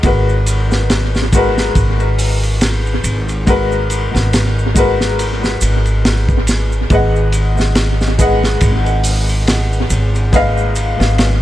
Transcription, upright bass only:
0.04 1.72 G#1 loud
1.76 3.01 G#1 medium
3.04 4.09 G#1 medium
4.15 5.58 G#1 loud
5.61 6.86 G#1 medium
6.90 8.58 G#1 loud
8.62 9.86 G#1 loud
9.90 10.95 G#1 medium
11.00 11.41 G#1 loud

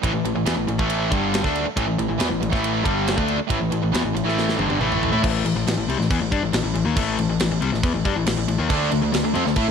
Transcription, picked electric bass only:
0.03 0.13 A1 medium
0.13 0.24 A1 medium
0.24 0.34 A1 medium
0.36 0.46 A1 medium
0.47 0.56 E2 medium
0.57 0.67 A1 medium
0.67 0.78 A1 medium
0.80 1.09 A1 medium
1.12 1.42 G1 medium
1.44 1.64 D2 medium
1.66 muted picked electric bass stroke soft
1.77 1.87 A1 loud
1.88 1.98 A1 medium
1.98 2.08 A1 medium
2.09 2.19 A1 medium
2.20 2.30 E2 medium
2.31 2.41 A1 medium
2.42 2.52 A1 medium
2.53 2.83 A1 loud
2.85 3.15 G1 medium
3.18 3.38 D2 medium
3.39 muted picked electric bass stroke soft
3.50 3.60 A1 medium
3.61 3.71 A1 medium
3.73 3.82 A1 medium
3.83 3.93 A1 medium
3.94 4.03 E2 medium
4.04 4.14 A1 medium
4.15 4.24 A1 medium
4.25 4.55 A1 medium
4.58 4.68 G1 medium
4.69 4.79 G1 medium
4.80 5.10 A1 medium
5.13 5.23 A2 medium
5.24 5.44 A1 loud
5.45 5.55 A1 medium
5.55 5.66 A1 medium
5.67 5.76 A1 medium
5.77 5.87 A1 medium
5.88 5.98 C2 loud
5.99 6.09 A1 medium
6.11 6.20 E2 medium
6.21 6.31 A1 medium
6.32 6.42 G2 medium
6.43 6.53 A1 medium
6.54 6.64 A1 medium
6.64 6.74 A1 medium
6.75 6.85 A1 medium
6.86 6.96 D#2 loud
6.97 7.17 A1 loud
7.18 7.28 A1 medium
7.29 7.39 A1 medium
7.40 7.50 A1 medium
7.51 7.61 A1 medium
7.62 7.72 C2 loud
7.74 7.82 A1 medium
7.83 7.93 E2 medium
7.95 8.04 A1 medium
8.05 8.15 G2 loud
8.16 8.26 A1 medium
8.27 8.36 A1 medium
8.37 8.47 A1 medium
8.48 8.58 A1 medium
8.59 8.69 D#2 medium
8.70 8.90 D2 loud
8.92 9.02 D2 medium
9.04 9.13 D2 medium
9.15 9.24 D2 medium
9.24 9.34 D2 medium
9.36 9.45 F2 loud
9.47 9.56 D2 medium
9.56 9.66 A2 loud

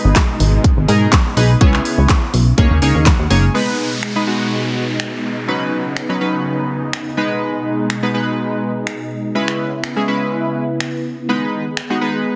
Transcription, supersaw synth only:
0.00 1.59 B2 medium
0.00 1.59 G#3 medium
0.00 1.57 D#4 medium
1.61 3.53 C#3 medium
1.61 2.57 B3 medium
1.61 2.57 E4 medium
2.58 3.54 G#3 medium
2.58 3.53 D#4 medium
3.55 5.46 B2 medium
3.55 5.46 G#3 medium
3.55 9.31 D#4 medium
5.48 7.16 C#3 medium
5.48 7.16 B3 medium
7.18 9.33 B2 medium
7.18 9.33 G#3 medium
9.35 11.27 C#3 medium
9.35 12.35 B3 medium
9.35 11.27 E4 medium
11.29 12.35 D#3 medium
11.29 12.35 G#4 medium

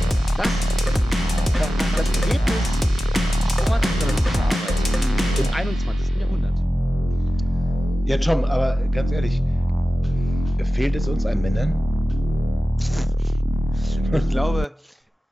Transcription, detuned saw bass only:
0.11 0.43 D#1 loud
0.45 0.94 D#1 loud
0.95 1.79 D#1 loud
1.80 2.30 D#1 loud
2.31 2.64 A#1 loud
2.65 2.81 D#1 loud
2.82 3.14 D#1 loud
3.16 3.65 D#1 loud
3.67 4.50 D#1 loud
4.68 5.18 D#1 loud
5.19 5.52 F1 loud
5.53 10.94 F1 medium
10.96 14.64 D#1 medium

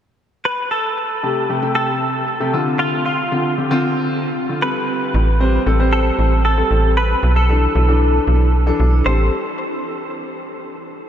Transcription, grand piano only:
1.23 1.42 C3 medium
1.23 1.42 A3 medium
1.23 1.42 G4 medium
1.49 1.59 C3 medium
1.49 1.59 A3 medium
1.49 1.59 G4 medium
1.62 2.19 C3 medium
1.62 2.19 A3 medium
1.62 2.19 G4 loud
2.40 2.53 C3 medium
2.40 2.53 A3 medium
2.40 2.54 G4 loud
2.53 3.16 D3 medium
2.53 3.16 C4 medium
2.53 3.16 F4 medium
3.31 3.51 D3 medium
3.31 3.51 C4 medium
3.31 3.51 F4 medium
3.58 3.67 D3 medium
3.58 3.67 C4 medium
3.58 3.67 G4 medium
3.71 4.28 D3 loud
3.71 4.28 C4 loud
3.71 4.28 F4 loud
4.49 4.62 D3 medium
4.49 4.61 C4 medium
4.49 4.62 F4 medium
4.62 5.25 G3 medium
4.62 5.25 C4 medium
4.62 5.25 A4 medium
5.40 5.59 G3 medium
5.40 5.59 C4 medium
5.40 5.59 C5 loud
5.66 5.76 G3 medium
5.66 5.76 C4 medium
5.66 5.76 A4 loud
5.79 6.36 G3 medium
5.79 6.36 C4 medium
5.79 6.37 C5 medium
6.58 6.97 G3 medium
6.58 6.97 C4 medium
6.58 6.97 A4 medium
7.49 7.68 E3 medium
7.49 7.68 D4 medium
7.49 7.68 A4 medium
7.75 7.85 E3 medium
7.75 7.85 D4 medium
7.75 7.85 A4 medium
7.88 8.45 E3 medium
7.88 8.45 D4 medium
7.88 8.45 A4 loud
8.66 9.06 E3 medium
8.66 9.06 D4 medium
8.66 9.04 A4 loud
9.06 9.30 G3 medium
9.06 9.30 C4 medium
9.06 9.30 A4 medium

